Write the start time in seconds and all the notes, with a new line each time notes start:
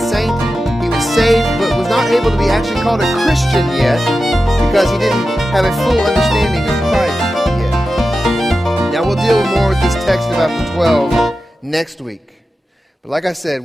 Already playing: A#2 F4 A#4
0.02 D4 F4
0.14 F1 F2 F4
0.28 A#4
0.39 D3 A#3 D4 F4 D5 A#5
0.55 A#3 D4 F4
0.66 A#1 A#2 A#3
0.80 F4
0.91 D3 A#3 D4 F4 D5 G5 A#5
1.07 F4 E5
1.18 F1 F2 A#3 F5
1.33 F4
1.44 D3 A#3 D4 F4 D5 A#5
1.59 A#3 D#5
1.71 A#1 A#2 A#3 D5
1.85 F4 C5
1.96 D3 A#3 D4 F4 A#4 D5 A#5
2.11 D4 F4 A4
2.23 F1 A2 D4 A#4
2.38 D4 A#4
2.48 G2 A#3 F4 D5 A#5
2.64 A#3 A#4
2.75 F1 F2 C4 A4
2.89 F4
3.00 F3 A3 C4 F4 C5 A5 A#5
3.16 F4 G#5
3.28 C2 C3 F4 A5
3.42 C4 G5
3.53 F3 A3 C4 F4 C5 F5 A5
3.68 F4 D#5
3.79 A#1 A#2 A#3 D5
3.94 D4 D#5
4.05 D3 A#3 D4 F4 A#4 D5 F5 A#5
4.21 D4 F#5
4.32 F1 F2 F4 A#4 F5
4.47 G4 A#4 D#5
4.58 D3 A#3 D4 F4 D5 A#5
4.72 D4 D#4 F4 C5
4.85 A#1 A#2 A#3 F4 D5
4.99 D4 D#4 C5
5.10 D3 A#3 D4 F4 A#4 D5 A#5
5.26 C4 D4 F4 A4
5.37 C2 C3 D4 F4 A#4
5.52 A#4
5.63 D2 D3 A#3 F4 D5 A#5
5.77 D4 D#4 C5
5.90 D#2 D#3 A#3 D#4 A#4
5.98 G4 D#5
6.05 D#4 A#4 G5
6.15 C2 G3 A#3 D#4 G4 D#5 G5 A#5
6.30 D#4 G4 A#4 C5 A5
6.41 D2 A#2 G4 A#4 G5
6.55 A#3 A4 F5
6.67 D#2 G3 A#3 D#4 G4 D#5 G5
6.82 F4 G4 D5
6.92 F2 C4 F4 C5
7.08 F4 G4 D#5
7.19 F3 A3 C4 F4 A4 C5 F5 A5
7.33 C4 F4 D5
7.45 C2 C3 C4 F4 C5
7.59 F4, muted resonator guitar played with a steel bar stroke
7.71 F3 A3 C4 F4 A4 C5 A5
7.86 C4 D#4 C5
7.98 A#1 A#2 A#3 F4 D5
8.13 D4 G4 D#5
8.23 D3 A#3 D4 F4 A#4 D5 F5 A#5
8.38 D4 A#4 G5
8.50 F2 F4 A#4 F5
8.65 F4 A#4 D5
8.76 D3 A#3 D4 F4 D5 A#5
8.91 D4 F4
9.03 F1 F2 C4
9.17 F4 A5
9.28 F3 A3 C4 F4 C5 G5 A5
9.44 C4 F4 E5
9.56 C2 C3 F4 F5
9.70 F4 G5
9.80 F3 A3 C4 F4 C5 F5 A5
9.95 F4 D#5
10.07 A#1 A#2 A#3 D5
10.32 D3 A#3 D4 F4 C5 D5 A#5
10.48 A#3 A#4
10.59 F2 D4
10.75 A#3
10.85 D3 A#3 D4 F4 D5 A#5
11.00 A#3
11.10 A#1 A#2 D3 A#3 D4 F4 A#4 D5 A#5
11.16 F4 A#4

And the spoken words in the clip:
saint. He was saved, but was not able to be actually called a Christian yet because he didn't have a full understanding of Christ yet. Now, we'll deal more with this text about the 12 next week. But like I said,